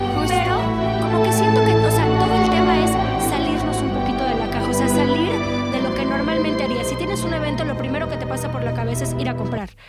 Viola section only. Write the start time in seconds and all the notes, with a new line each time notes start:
0.10 A3 F#4
1.06 E4
2.02 D4 F#4
2.50 E4
2.96 C4 E4
3.91 B3 E4
5.77 F#3 E4
6.26 G3
6.75 A3 D#4
7.29 C4
7.82 G3 B3
8.88 G3 B3